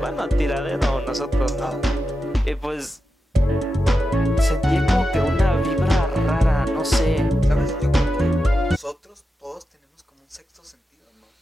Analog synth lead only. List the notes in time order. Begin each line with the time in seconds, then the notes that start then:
3.87 B4
4.13 C#5
4.39 E5
4.64 F#5
4.89 F#5
5.15 E5
5.40 C#5
6.16 C#5
7.95 B4
8.20 C#5
8.46 F5
8.71 F#5